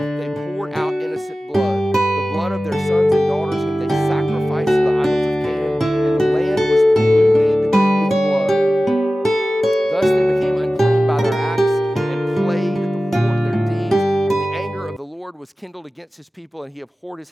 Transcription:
0, 0, Header, 1, 2, 480
1, 0, Start_track
1, 0, Tempo, 786370
1, 941, Time_signature, 4, 2, 24, 8
1, 2375, Tempo, 766284
1, 6215, Tempo, 778210
1, 9264, End_track
2, 0, Start_track
2, 0, Title_t, "Steel-string acoustic guitar"
2, 0, Program_c, 0, 25
2, 0, Note_on_c, 0, 38, 62
2, 0, Note_on_c, 0, 50, 41
2, 0, Note_on_c, 0, 62, 73
2, 212, Note_off_c, 0, 50, 0
2, 219, Note_on_c, 0, 50, 37
2, 408, Note_off_c, 0, 38, 0
2, 453, Note_off_c, 0, 50, 0
2, 459, Note_on_c, 0, 50, 57
2, 463, Note_on_c, 0, 66, 76
2, 700, Note_off_c, 0, 66, 0
2, 705, Note_off_c, 0, 62, 0
2, 707, Note_on_c, 0, 66, 39
2, 895, Note_off_c, 0, 50, 0
2, 916, Note_off_c, 0, 66, 0
2, 941, Note_on_c, 0, 43, 63
2, 943, Note_on_c, 0, 67, 77
2, 1182, Note_off_c, 0, 67, 0
2, 1185, Note_on_c, 0, 71, 90
2, 1429, Note_on_c, 0, 55, 40
2, 1657, Note_on_c, 0, 50, 54
2, 1658, Note_off_c, 0, 71, 0
2, 1661, Note_on_c, 0, 69, 84
2, 1900, Note_off_c, 0, 69, 0
2, 1903, Note_on_c, 0, 67, 84
2, 2146, Note_on_c, 0, 64, 79
2, 2370, Note_off_c, 0, 67, 0
2, 2372, Note_off_c, 0, 50, 0
2, 2377, Note_on_c, 0, 67, 88
2, 2380, Note_on_c, 0, 50, 63
2, 2616, Note_off_c, 0, 64, 0
2, 2619, Note_on_c, 0, 57, 40
2, 2830, Note_off_c, 0, 43, 0
2, 2832, Note_off_c, 0, 50, 0
2, 2860, Note_off_c, 0, 67, 0
2, 2861, Note_off_c, 0, 57, 0
2, 2862, Note_on_c, 0, 38, 69
2, 2863, Note_on_c, 0, 66, 90
2, 2864, Note_off_c, 0, 55, 0
2, 3095, Note_on_c, 0, 62, 88
2, 3345, Note_on_c, 0, 50, 46
2, 3571, Note_off_c, 0, 50, 0
2, 3572, Note_off_c, 0, 66, 0
2, 3574, Note_on_c, 0, 64, 92
2, 3578, Note_on_c, 0, 50, 58
2, 3815, Note_off_c, 0, 64, 0
2, 3819, Note_on_c, 0, 66, 87
2, 4052, Note_off_c, 0, 62, 0
2, 4055, Note_on_c, 0, 69, 95
2, 4289, Note_off_c, 0, 69, 0
2, 4296, Note_on_c, 0, 69, 97
2, 4300, Note_on_c, 0, 45, 65
2, 4538, Note_off_c, 0, 66, 0
2, 4542, Note_on_c, 0, 62, 45
2, 4774, Note_off_c, 0, 45, 0
2, 4777, Note_off_c, 0, 69, 0
2, 4777, Note_on_c, 0, 55, 73
2, 4778, Note_off_c, 0, 38, 0
2, 4779, Note_on_c, 0, 71, 103
2, 5014, Note_off_c, 0, 71, 0
2, 5016, Note_on_c, 0, 73, 99
2, 5035, Note_off_c, 0, 62, 0
2, 5253, Note_on_c, 0, 67, 92
2, 5492, Note_off_c, 0, 50, 0
2, 5494, Note_on_c, 0, 59, 60
2, 5729, Note_off_c, 0, 73, 0
2, 5732, Note_on_c, 0, 69, 95
2, 5969, Note_off_c, 0, 69, 0
2, 5972, Note_on_c, 0, 73, 90
2, 6214, Note_off_c, 0, 67, 0
2, 6214, Note_on_c, 0, 38, 60
2, 6216, Note_on_c, 0, 66, 93
2, 6461, Note_on_c, 0, 62, 41
2, 6664, Note_off_c, 0, 59, 0
2, 6688, Note_off_c, 0, 66, 0
2, 6690, Note_off_c, 0, 73, 0
2, 6690, Note_on_c, 0, 67, 91
2, 6691, Note_off_c, 0, 38, 0
2, 6694, Note_on_c, 0, 46, 68
2, 6933, Note_on_c, 0, 70, 94
2, 6958, Note_off_c, 0, 55, 0
2, 6966, Note_off_c, 0, 70, 0
2, 6969, Note_on_c, 0, 69, 78
2, 7012, Note_off_c, 0, 69, 0
2, 7015, Note_on_c, 0, 70, 92
2, 7168, Note_off_c, 0, 67, 0
2, 7176, Note_on_c, 0, 67, 86
2, 7407, Note_on_c, 0, 50, 51
2, 7410, Note_off_c, 0, 46, 0
2, 7411, Note_off_c, 0, 67, 0
2, 7413, Note_on_c, 0, 65, 93
2, 7647, Note_off_c, 0, 70, 0
2, 7657, Note_off_c, 0, 62, 0
2, 7660, Note_on_c, 0, 55, 50
2, 7894, Note_off_c, 0, 55, 0
2, 7901, Note_on_c, 0, 55, 41
2, 8122, Note_off_c, 0, 65, 0
2, 8129, Note_on_c, 0, 65, 82
2, 8142, Note_on_c, 0, 46, 55
2, 8376, Note_off_c, 0, 46, 0
2, 8378, Note_on_c, 0, 45, 54
2, 8612, Note_off_c, 0, 65, 0
2, 8614, Note_on_c, 0, 67, 92
2, 8615, Note_off_c, 0, 45, 0
2, 8621, Note_on_c, 0, 43, 64
2, 8852, Note_off_c, 0, 67, 0
2, 8854, Note_on_c, 0, 71, 94
2, 9101, Note_off_c, 0, 55, 0
2, 9264, Note_off_c, 0, 43, 0
2, 9264, Note_off_c, 0, 50, 0
2, 9264, Note_off_c, 0, 71, 0
2, 9264, End_track
0, 0, End_of_file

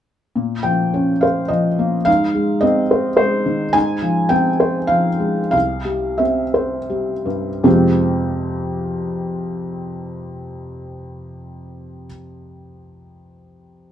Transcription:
0, 0, Header, 1, 2, 480
1, 0, Start_track
1, 0, Key_signature, -4, "minor"
1, 0, Tempo, 582524
1, 289, Time_signature, 3, 2, 24, 8
1, 1245, Tempo, 561798
1, 3645, Tempo, 609756
1, 4605, Tempo, 671141
1, 5085, Tempo, 710059
1, 10293, End_track
2, 0, Start_track
2, 0, Title_t, "Felt piano"
2, 0, Program_c, 0, 0
2, 293, Note_on_c, 0, 46, 51
2, 439, Control_c, 0, 64, 127
2, 519, Note_on_c, 0, 79, 75
2, 529, Note_on_c, 0, 53, 41
2, 773, Note_on_c, 0, 61, 41
2, 914, Note_off_c, 0, 53, 0
2, 995, Note_on_c, 0, 77, 63
2, 1003, Note_off_c, 0, 79, 0
2, 1011, Note_on_c, 0, 72, 47
2, 1151, Note_off_c, 0, 61, 0
2, 1223, Note_on_c, 0, 75, 72
2, 1237, Note_off_c, 0, 77, 0
2, 1237, Note_on_c, 0, 53, 43
2, 1390, Note_off_c, 0, 72, 0
2, 1483, Note_on_c, 0, 58, 45
2, 1623, Note_off_c, 0, 53, 0
2, 1689, Note_off_c, 0, 46, 0
2, 1705, Note_on_c, 0, 77, 89
2, 1710, Note_off_c, 0, 75, 0
2, 1720, Note_on_c, 0, 44, 62
2, 1721, Note_off_c, 0, 58, 0
2, 1738, Control_c, 0, 64, 0
2, 1852, Control_c, 0, 64, 127
2, 1960, Note_on_c, 0, 56, 47
2, 2181, Note_on_c, 0, 75, 83
2, 2196, Note_off_c, 0, 77, 0
2, 2197, Note_on_c, 0, 60, 50
2, 2348, Note_off_c, 0, 56, 0
2, 2440, Note_on_c, 0, 72, 53
2, 2581, Note_off_c, 0, 60, 0
2, 2647, Note_off_c, 0, 72, 0
2, 2659, Note_on_c, 0, 72, 81
2, 2667, Note_off_c, 0, 75, 0
2, 2671, Note_on_c, 0, 56, 55
2, 2909, Note_on_c, 0, 51, 46
2, 3055, Note_off_c, 0, 56, 0
2, 3120, Note_off_c, 0, 44, 0
2, 3140, Note_on_c, 0, 80, 99
2, 3146, Note_off_c, 0, 72, 0
2, 3146, Note_on_c, 0, 44, 68
2, 3152, Note_off_c, 0, 51, 0
2, 3171, Control_c, 0, 64, 0
2, 3327, Control_c, 0, 64, 127
2, 3391, Note_on_c, 0, 53, 50
2, 3620, Note_on_c, 0, 79, 84
2, 3629, Note_on_c, 0, 60, 48
2, 3637, Note_off_c, 0, 80, 0
2, 3779, Note_off_c, 0, 53, 0
2, 3865, Note_on_c, 0, 72, 53
2, 4009, Note_off_c, 0, 60, 0
2, 4081, Note_on_c, 0, 77, 77
2, 4092, Note_on_c, 0, 53, 47
2, 4100, Note_off_c, 0, 79, 0
2, 4250, Note_off_c, 0, 72, 0
2, 4333, Note_on_c, 0, 56, 44
2, 4493, Note_off_c, 0, 53, 0
2, 4569, Note_off_c, 0, 44, 0
2, 4570, Note_off_c, 0, 77, 0
2, 4582, Note_on_c, 0, 77, 77
2, 4594, Note_on_c, 0, 36, 57
2, 4595, Note_off_c, 0, 56, 0
2, 4620, Control_c, 0, 64, 0
2, 4778, Control_c, 0, 64, 127
2, 4826, Note_on_c, 0, 55, 41
2, 5061, Note_on_c, 0, 76, 53
2, 5071, Note_on_c, 0, 60, 43
2, 5074, Note_off_c, 0, 77, 0
2, 5220, Note_off_c, 0, 55, 0
2, 5308, Note_on_c, 0, 72, 44
2, 5460, Note_off_c, 0, 60, 0
2, 5549, Note_on_c, 0, 55, 43
2, 5702, Note_off_c, 0, 72, 0
2, 5791, Note_on_c, 0, 43, 41
2, 5798, Note_off_c, 0, 76, 0
2, 5952, Note_off_c, 0, 55, 0
2, 6025, Note_off_c, 0, 36, 0
2, 6047, Note_off_c, 0, 43, 0
2, 6049, Note_on_c, 0, 41, 63
2, 6049, Note_on_c, 0, 56, 52
2, 6050, Note_on_c, 0, 48, 52
2, 6052, Note_on_c, 0, 60, 57
2, 6055, Note_on_c, 0, 65, 58
2, 6060, Note_on_c, 0, 67, 58
2, 6070, Control_c, 0, 64, 0
2, 6197, Control_c, 0, 64, 127
2, 9038, Note_off_c, 0, 41, 0
2, 9038, Note_off_c, 0, 56, 0
2, 9039, Note_off_c, 0, 48, 0
2, 9041, Note_off_c, 0, 60, 0
2, 9044, Note_off_c, 0, 65, 0
2, 9049, Note_off_c, 0, 67, 0
2, 10293, End_track
0, 0, End_of_file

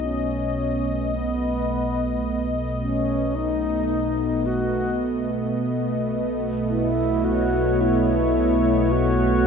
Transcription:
0, 0, Header, 1, 4, 480
1, 0, Start_track
1, 0, Tempo, 1111111
1, 489, Time_signature, 4, 2, 24, 8
1, 4087, End_track
2, 0, Start_track
2, 0, Title_t, "Alto flute"
2, 0, Program_c, 0, 73
2, 18, Note_on_c, 0, 61, 79
2, 498, Note_on_c, 0, 59, 82
2, 505, Note_off_c, 0, 61, 0
2, 1097, Note_off_c, 0, 59, 0
2, 1211, Note_on_c, 0, 61, 75
2, 1449, Note_on_c, 0, 63, 92
2, 1455, Note_off_c, 0, 61, 0
2, 1926, Note_on_c, 0, 66, 81
2, 1933, Note_off_c, 0, 63, 0
2, 2288, Note_off_c, 0, 66, 0
2, 2890, Note_on_c, 0, 64, 78
2, 3129, Note_on_c, 0, 66, 89
2, 3136, Note_off_c, 0, 64, 0
2, 3373, Note_on_c, 0, 64, 82
2, 3379, Note_off_c, 0, 66, 0
2, 3852, Note_on_c, 0, 66, 93
2, 3858, Note_off_c, 0, 64, 0
2, 4087, Note_off_c, 0, 66, 0
2, 4087, End_track
3, 0, Start_track
3, 0, Title_t, "Analog synth pad"
3, 0, Program_c, 1, 89
3, 0, Note_on_c, 1, 47, 76
3, 0, Note_on_c, 1, 57, 69
3, 0, Note_on_c, 1, 59, 66
3, 0, Note_on_c, 1, 66, 88
3, 0, Note_on_c, 1, 75, 94
3, 109, Note_off_c, 1, 66, 0
3, 3081, Note_on_c, 1, 73, 61
3, 3943, Note_off_c, 1, 75, 0
3, 4087, Note_off_c, 1, 47, 0
3, 4087, Note_off_c, 1, 57, 0
3, 4087, Note_off_c, 1, 59, 0
3, 4087, Note_off_c, 1, 73, 0
3, 4087, End_track
4, 0, Start_track
4, 0, Title_t, "Sub bass"
4, 0, Program_c, 2, 38
4, 0, Note_on_c, 2, 35, 77
4, 2383, Note_off_c, 2, 35, 0
4, 2406, Note_on_c, 2, 35, 80
4, 4087, Note_off_c, 2, 35, 0
4, 4087, End_track
0, 0, End_of_file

